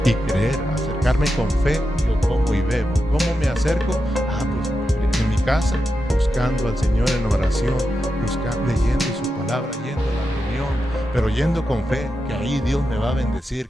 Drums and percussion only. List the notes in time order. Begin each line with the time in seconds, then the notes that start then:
0.05 closed hi-hat
0.29 closed hi-hat
0.53 closed hi-hat
0.77 closed hi-hat
1.02 kick, open hi-hat
1.26 snare, closed hi-hat
1.50 kick, closed hi-hat
1.74 closed hi-hat
1.98 kick, closed hi-hat
2.23 kick, closed hi-hat
2.47 closed hi-hat
2.71 closed hi-hat
2.96 kick, closed hi-hat
3.19 snare, closed hi-hat
3.44 kick, closed hi-hat
3.56 cross-stick
3.68 closed hi-hat
3.81 cross-stick
3.92 closed hi-hat
4.16 closed hi-hat
4.40 closed hi-hat
4.65 closed hi-hat
4.89 kick, closed hi-hat
5.13 snare, closed hi-hat
5.37 kick, closed hi-hat
5.62 closed hi-hat
5.74 cross-stick
5.86 closed hi-hat
6.10 kick, closed hi-hat
6.34 closed hi-hat
6.58 closed hi-hat
6.83 kick, closed hi-hat
7.06 snare, closed hi-hat
7.31 kick, closed hi-hat
7.43 cross-stick
7.55 closed hi-hat
7.68 cross-stick
7.79 closed hi-hat
8.04 closed hi-hat
8.28 closed hi-hat
8.52 closed hi-hat
8.76 kick, open hi-hat
9.00 snare, closed hi-hat
9.24 closed hi-hat
9.49 closed hi-hat
9.73 closed hi-hat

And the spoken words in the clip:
y creer, acercarme con fe, yo como y bebo. ¿Cómo me acerco? Ah, pues en mi casa buscando al Señor en oración, buscando, leyendo su palabra, yendo a la reunión, pero yendo con fe, que ahí Dios me va a bendecir,